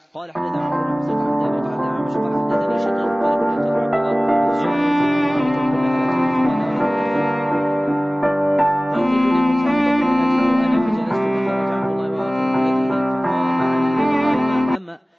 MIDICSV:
0, 0, Header, 1, 3, 480
1, 0, Start_track
1, 0, Key_signature, -1, "major"
1, 0, Tempo, 715990
1, 235, Time_signature, 6, 3, 24, 8
1, 9892, End_track
2, 0, Start_track
2, 0, Title_t, "Cello"
2, 0, Program_c, 0, 42
2, 3138, Note_on_c, 0, 62, 73
2, 3611, Note_on_c, 0, 60, 68
2, 3621, Note_off_c, 0, 62, 0
2, 3845, Note_off_c, 0, 60, 0
2, 3859, Note_on_c, 0, 60, 68
2, 4343, Note_on_c, 0, 57, 61
2, 4353, Note_off_c, 0, 60, 0
2, 4527, Note_on_c, 0, 60, 41
2, 4537, Note_off_c, 0, 57, 0
2, 4582, Note_on_c, 0, 58, 57
2, 4592, Note_off_c, 0, 60, 0
2, 5111, Note_off_c, 0, 58, 0
2, 6007, Note_on_c, 0, 60, 76
2, 6475, Note_on_c, 0, 62, 77
2, 6485, Note_off_c, 0, 60, 0
2, 6709, Note_on_c, 0, 60, 76
2, 6719, Note_off_c, 0, 62, 0
2, 7190, Note_on_c, 0, 57, 66
2, 7200, Note_off_c, 0, 60, 0
2, 7435, Note_off_c, 0, 57, 0
2, 7438, Note_on_c, 0, 55, 60
2, 7892, Note_off_c, 0, 55, 0
2, 8169, Note_on_c, 0, 60, 58
2, 8677, Note_off_c, 0, 60, 0
2, 8890, Note_on_c, 0, 60, 59
2, 9373, Note_on_c, 0, 62, 66
2, 9383, Note_off_c, 0, 60, 0
2, 9610, Note_on_c, 0, 60, 67
2, 9620, Note_off_c, 0, 62, 0
2, 9844, Note_off_c, 0, 60, 0
2, 9847, Note_on_c, 0, 60, 66
2, 9892, Note_off_c, 0, 60, 0
2, 9892, End_track
3, 0, Start_track
3, 0, Title_t, "Upright piano"
3, 0, Program_c, 1, 0
3, 236, Note_on_c, 1, 41, 41
3, 355, Note_on_c, 1, 50, 32
3, 378, Control_c, 1, 64, 127
3, 480, Note_on_c, 1, 60, 37
3, 588, Note_off_c, 1, 50, 0
3, 598, Note_on_c, 1, 50, 36
3, 723, Note_on_c, 1, 57, 34
3, 833, Note_off_c, 1, 50, 0
3, 843, Note_on_c, 1, 50, 35
3, 965, Note_on_c, 1, 48, 40
3, 1064, Note_off_c, 1, 50, 0
3, 1074, Note_on_c, 1, 50, 35
3, 1187, Note_off_c, 1, 60, 0
3, 1197, Note_on_c, 1, 60, 37
3, 1308, Note_off_c, 1, 50, 0
3, 1318, Note_on_c, 1, 50, 34
3, 1427, Note_off_c, 1, 57, 0
3, 1437, Note_on_c, 1, 57, 41
3, 1550, Note_off_c, 1, 50, 0
3, 1560, Note_on_c, 1, 50, 37
3, 1651, Note_off_c, 1, 41, 0
3, 1660, Note_off_c, 1, 48, 0
3, 1663, Note_off_c, 1, 60, 0
3, 1670, Note_off_c, 1, 57, 0
3, 1675, Note_off_c, 1, 50, 0
3, 1682, Note_on_c, 1, 43, 48
3, 1685, Control_c, 1, 64, 0
3, 1796, Note_on_c, 1, 58, 35
3, 1818, Control_c, 1, 64, 127
3, 1915, Note_on_c, 1, 67, 40
3, 2027, Note_off_c, 1, 58, 0
3, 2037, Note_on_c, 1, 58, 38
3, 2150, Note_on_c, 1, 62, 39
3, 2265, Note_off_c, 1, 58, 0
3, 2276, Note_on_c, 1, 58, 40
3, 2392, Note_on_c, 1, 50, 43
3, 2503, Note_off_c, 1, 58, 0
3, 2513, Note_on_c, 1, 58, 36
3, 2623, Note_off_c, 1, 67, 0
3, 2632, Note_on_c, 1, 76, 50
3, 2633, Note_on_c, 1, 67, 41
3, 2739, Note_off_c, 1, 58, 0
3, 2749, Note_on_c, 1, 58, 35
3, 2858, Note_off_c, 1, 76, 0
3, 2863, Note_off_c, 1, 62, 0
3, 2872, Note_on_c, 1, 77, 48
3, 2873, Note_on_c, 1, 62, 42
3, 2983, Note_off_c, 1, 58, 0
3, 2993, Note_on_c, 1, 58, 39
3, 3094, Note_off_c, 1, 43, 0
3, 3094, Note_off_c, 1, 50, 0
3, 3098, Note_off_c, 1, 77, 0
3, 3101, Note_off_c, 1, 67, 0
3, 3109, Note_off_c, 1, 62, 0
3, 3109, Note_on_c, 1, 41, 49
3, 3112, Note_off_c, 1, 58, 0
3, 3127, Control_c, 1, 64, 0
3, 3232, Control_c, 1, 64, 127
3, 3351, Note_on_c, 1, 48, 39
3, 3589, Note_on_c, 1, 50, 41
3, 3825, Note_off_c, 1, 48, 0
3, 3835, Note_on_c, 1, 48, 38
3, 4067, Note_off_c, 1, 41, 0
3, 4077, Note_on_c, 1, 41, 40
3, 4308, Note_off_c, 1, 50, 0
3, 4318, Note_on_c, 1, 50, 42
3, 4536, Note_off_c, 1, 48, 0
3, 4544, Note_off_c, 1, 41, 0
3, 4552, Note_off_c, 1, 50, 0
3, 4558, Note_on_c, 1, 43, 50
3, 4569, Control_c, 1, 64, 0
3, 4667, Control_c, 1, 64, 127
3, 4795, Note_on_c, 1, 50, 40
3, 5027, Note_off_c, 1, 43, 0
3, 5037, Note_on_c, 1, 43, 42
3, 5266, Note_off_c, 1, 50, 0
3, 5276, Note_on_c, 1, 50, 40
3, 5504, Note_off_c, 1, 43, 0
3, 5514, Note_on_c, 1, 43, 43
3, 5516, Note_on_c, 1, 74, 49
3, 5741, Note_off_c, 1, 74, 0
3, 5746, Note_off_c, 1, 50, 0
3, 5756, Note_on_c, 1, 81, 54
3, 5757, Note_on_c, 1, 50, 44
3, 5981, Note_off_c, 1, 81, 0
3, 5983, Note_off_c, 1, 43, 0
3, 5991, Note_off_c, 1, 50, 0
3, 5996, Note_on_c, 1, 46, 54
3, 6007, Control_c, 1, 64, 0
3, 6135, Control_c, 1, 64, 127
3, 6237, Note_on_c, 1, 53, 43
3, 6471, Note_off_c, 1, 46, 0
3, 6481, Note_on_c, 1, 46, 40
3, 6705, Note_off_c, 1, 53, 0
3, 6715, Note_on_c, 1, 53, 39
3, 6947, Note_off_c, 1, 46, 0
3, 6957, Note_on_c, 1, 46, 47
3, 7193, Note_off_c, 1, 53, 0
3, 7204, Note_on_c, 1, 53, 43
3, 7423, Note_off_c, 1, 46, 0
3, 7434, Note_off_c, 1, 53, 0
3, 7446, Note_on_c, 1, 48, 53
3, 7449, Control_c, 1, 64, 0
3, 7584, Control_c, 1, 64, 127
3, 7682, Note_on_c, 1, 55, 44
3, 7918, Note_off_c, 1, 48, 0
3, 7928, Note_on_c, 1, 48, 40
3, 8156, Note_off_c, 1, 55, 0
3, 8166, Note_on_c, 1, 55, 40
3, 8397, Note_off_c, 1, 48, 0
3, 8407, Note_on_c, 1, 48, 42
3, 8636, Note_off_c, 1, 55, 0
3, 8646, Note_on_c, 1, 55, 41
3, 8869, Note_off_c, 1, 48, 0
3, 8875, Note_off_c, 1, 55, 0
3, 8876, Note_on_c, 1, 41, 51
3, 8888, Control_c, 1, 64, 0
3, 9014, Control_c, 1, 64, 127
3, 9114, Note_on_c, 1, 48, 42
3, 9362, Note_on_c, 1, 57, 39
3, 9589, Note_off_c, 1, 48, 0
3, 9599, Note_on_c, 1, 48, 37
3, 9831, Note_off_c, 1, 41, 0
3, 9842, Note_on_c, 1, 41, 43
3, 9892, Note_off_c, 1, 41, 0
3, 9892, Note_off_c, 1, 48, 0
3, 9892, Note_off_c, 1, 57, 0
3, 9892, End_track
0, 0, End_of_file